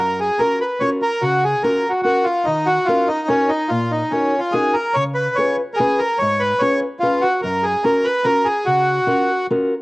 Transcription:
0.00 0.29 F#2 medium
0.00 0.20 A#4 medium
0.20 0.41 G#4 medium
0.39 0.61 C#4 soft
0.39 0.61 F4 medium
0.39 0.61 F#4 soft
0.39 0.59 A#4 medium
0.39 0.61 A#4 medium
0.61 0.82 B4 medium
0.80 1.02 C#4 medium
0.80 1.03 F4 soft
0.80 1.03 F#4 soft
0.80 1.03 A#4 medium
0.80 0.90 C#5 medium
1.02 1.23 A#4 loud
1.22 1.53 C#3 medium
1.22 1.44 F#4 medium
1.44 1.63 G#4 medium
1.63 1.85 C#4 medium
1.63 1.85 F4 medium
1.63 1.85 F#4 soft
1.63 1.92 A#4 medium
1.63 1.85 A#4 medium
1.90 2.01 F#4 medium
2.03 2.26 C#4 medium
2.03 2.26 F4 soft
2.03 2.26 F#4 medium
2.03 2.26 F#4 soft
2.03 2.26 A#4 medium
2.24 2.46 F4 medium
2.45 2.78 D#3 medium
2.45 2.67 D#4 medium
2.66 2.87 F#4 medium
2.85 3.09 C#4 medium
2.85 3.09 D#4 soft
2.85 3.08 F4 medium
2.85 3.09 F#4 medium
2.85 3.09 A#4 medium
3.08 3.29 D#4 medium
3.28 3.50 C#4 medium
3.28 3.50 D#4 medium
3.28 3.50 F#4 medium
3.28 3.50 A#4 medium
3.49 3.70 D#4 medium
3.69 4.01 A#2 medium
3.69 3.92 F4 medium
3.91 4.12 D#4 medium
4.11 4.40 C#4 medium
4.11 4.33 C#4 medium
4.11 4.34 D#4 soft
4.11 4.34 F#4 soft
4.11 4.34 A#4 medium
4.39 4.54 F4 medium
4.52 4.75 C#4 soft
4.52 4.75 D#4 soft
4.52 4.75 F#4 soft
4.52 4.75 G#4 medium
4.52 4.75 A#4 medium
4.73 4.95 A#4 medium
4.94 5.27 C#3 medium
4.94 5.04 C#5 medium
5.15 5.37 B4 medium
5.35 5.59 C#4 medium
5.35 5.59 F4 soft
5.35 5.59 G#4 medium
5.35 5.59 B4 medium
5.35 5.56 C#5 medium
5.74 6.00 G#4 medium
5.74 5.79 A#4 soft
5.79 6.01 C#4 medium
5.79 6.01 F4 soft
5.79 6.01 G#4 medium
5.79 6.01 B4 medium
5.99 6.19 A#4 medium
6.19 6.52 G#2 medium
6.19 6.42 C#5 medium
6.40 6.62 B4 medium
6.59 6.83 C#4 medium
6.59 6.83 F4 soft
6.59 6.83 G#4 soft
6.59 6.83 B4 medium
6.59 6.80 C#5 medium
7.00 7.24 C#4 medium
7.00 7.23 F4 medium
7.00 7.24 F4 medium
7.00 7.24 G#4 soft
7.00 7.24 B4 medium
7.21 7.41 F#4 medium
7.42 7.74 F#2 medium
7.42 7.65 A#4 medium
7.63 7.84 G#4 medium
7.83 8.06 C#4 medium
7.83 8.06 F4 soft
7.83 8.06 F#4 medium
7.83 8.06 A#4 medium
8.04 8.26 B4 medium
8.24 8.47 C#4 medium
8.24 8.47 F4 medium
8.24 8.47 F#4 medium
8.24 8.47 A#4 medium
8.45 8.67 G#4 medium
8.65 8.98 C#3 medium
8.65 9.47 F#4 medium
9.07 9.30 C#4 medium
9.07 9.30 F4 soft
9.07 9.30 F#4 soft
9.07 9.30 A#4 medium
9.51 9.73 C#4 medium
9.51 9.73 F4 medium
9.51 9.73 F#4 medium
9.51 9.73 A#4 medium

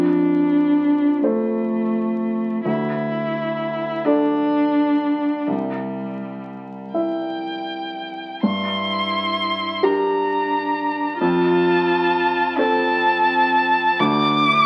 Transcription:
0.00 2.61 F2 soft
0.00 1.23 D4 medium
1.23 2.63 A3 medium
1.23 2.62 A4 soft
1.23 2.62 C5 soft
2.65 5.43 D2 soft
2.65 4.07 E4 medium
4.05 5.48 D4 medium
4.05 5.43 A4 soft
4.05 5.43 D5 soft
5.47 8.39 C2 soft
5.47 6.94 G3 medium
6.93 8.39 E4 soft
6.93 8.39 E5 soft
6.93 8.38 G5 medium
8.42 11.17 G2 soft
8.42 9.85 E4 medium
8.42 9.85 C6 medium
9.83 11.19 D4 medium
9.83 11.17 G4 soft
9.83 11.17 A#4 soft
9.83 11.20 A#5 medium
11.20 13.96 F2 medium
11.20 12.59 F4 medium
11.20 12.56 A5 medium
12.58 14.02 C4 medium
12.58 13.96 A4 soft
12.58 13.96 C5 soft
12.58 14.01 A5 loud
14.00 14.65 D2 medium
14.00 14.48 D4 medium
14.00 14.65 D6 loud
14.46 14.65 E4 medium

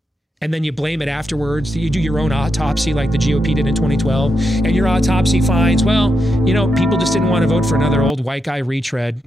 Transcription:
0.58 8.10 A1 medium
0.58 8.10 A2 medium
0.58 8.10 E3 medium
1.96 8.10 A3 medium
2.26 8.10 A4 medium
2.42 8.10 C4 medium
2.67 8.10 C4 soft
6.73 8.10 E4 medium
7.75 8.10 G4 soft

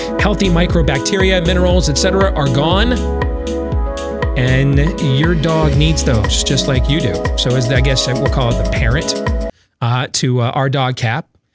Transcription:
0.00 0.28 G#1 medium
0.00 5.70 E4 medium
0.00 9.50 G#4 medium
0.00 5.70 B4 medium
0.08 0.14 E4 medium
0.08 high conga medium
0.19 kick loud
0.19 cross-stick loud
0.33 0.43 C#4 medium
0.44 0.65 G#1 medium
0.44 open hi-hat medium
0.44 low conga medium
0.58 0.69 G#3 medium
0.69 0.90 C#2 loud
0.69 kick loud
0.69 high conga medium
0.84 0.94 B4 medium
0.95 open hi-hat medium
1.09 1.19 G#3 medium
1.19 kick loud
1.19 cross-stick loud
1.19 high conga loud
1.34 1.44 C#4 medium
1.45 2.47 C#2 loud
1.45 open hi-hat medium
1.45 high conga medium
1.59 1.69 C#4 loud
1.59 high conga medium
1.70 1.84 C#4 loud
1.70 kick loud
1.95 2.08 B3 loud
1.95 open hi-hat medium
2.09 high conga medium
2.21 2.34 C#4 medium
2.21 kick loud
2.21 cross-stick loud
2.46 2.66 G#1 medium
2.46 2.54 E4 medium
2.46 open hi-hat medium
2.46 low conga medium
2.71 4.49 C#2 loud
2.71 2.85 G#4 loud
2.71 kick loud
2.71 high conga medium
2.85 low conga loud
2.96 3.09 B3 loud
2.96 open hi-hat medium
2.96 high conga medium
3.22 3.35 C#4 medium
3.22 kick loud
3.22 cross-stick loud
3.47 3.60 E4 medium
3.47 open hi-hat medium
3.47 high conga medium
3.72 3.85 G#4 loud
3.72 kick loud
3.86 3.97 C#5 medium
3.97 open hi-hat medium
4.11 4.17 E4 medium
4.11 high conga medium
4.22 kick loud
4.22 cross-stick loud
4.37 4.47 C#4 medium
4.48 4.75 G#1 medium
4.48 kick medium
4.48 open hi-hat medium
4.48 low conga loud
4.62 4.72 G#3 medium
4.73 5.58 E2 medium
4.73 kick loud
4.73 reverse cymbal medium
4.73 high conga medium
4.73 low conga medium
4.87 4.98 B4 medium
4.87 cross-stick medium
4.97 open hi-hat medium
4.97 high conga medium
5.12 5.23 G#3 medium
5.23 kick loud
5.23 cross-stick loud
5.23 high conga loud
5.38 5.48 C#4 medium
5.49 open hi-hat medium
5.49 high conga medium
5.62 5.71 C#2 medium
5.62 5.73 C#4 loud
5.62 high conga medium
5.74 6.51 C#2 loud
5.74 9.50 C#4 medium
5.74 5.87 C#4 loud
5.74 9.50 D#5 medium
5.74 9.50 E5 loud
5.74 kick loud
5.74 crash medium
5.74 maracas medium
5.89 maracas soft
5.99 6.12 B3 loud
5.99 open hi-hat medium
6.13 high conga medium
6.13 maracas medium
6.24 6.38 C#4 medium
6.24 kick loud
6.24 cross-stick loud
6.24 maracas medium
6.39 maracas soft
6.49 8.35 G#1 medium
6.49 6.57 E4 medium
6.49 open hi-hat loud
6.49 low conga loud
6.64 maracas medium
6.74 6.88 G#4 loud
6.74 kick loud
6.74 high conga medium
6.74 maracas medium
6.88 low conga loud
6.88 maracas soft
7.00 7.13 B3 loud
7.00 open hi-hat loud
7.00 high conga medium
7.14 maracas medium
7.25 7.39 C#4 medium
7.25 kick loud
7.25 cross-stick loud
7.25 maracas medium
7.39 maracas soft
7.50 7.63 E4 medium
7.50 open hi-hat medium
7.50 high conga medium
7.64 maracas medium
7.75 7.89 G#4 loud
7.75 kick loud
7.75 maracas medium
7.90 8.00 C#5 medium
7.90 maracas soft
8.01 open hi-hat loud
8.15 8.21 E4 medium
8.15 high conga medium
8.15 maracas medium
8.26 kick loud
8.26 cross-stick loud
8.26 maracas medium
8.40 8.50 C#4 medium
8.40 maracas soft
8.51 8.71 G#1 medium
8.51 open hi-hat loud
8.51 low conga loud
8.65 8.76 G#3 medium
8.65 maracas medium
8.76 8.97 C#2 loud
8.76 kick loud
8.76 high conga medium
8.76 maracas medium
8.90 9.01 B4 medium
8.90 maracas soft
9.01 open hi-hat loud
9.15 9.26 G#3 medium
9.15 maracas medium
9.26 kick loud
9.26 cross-stick loud
9.26 high conga loud
9.26 maracas medium
9.41 9.50 C#4 medium
9.41 maracas soft

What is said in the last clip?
healthy microbacteria, minerals, etc., are gone and your dog needs those just like you do. So, as the, I guess we'll call it the parent uh, to uh, our dog Cap,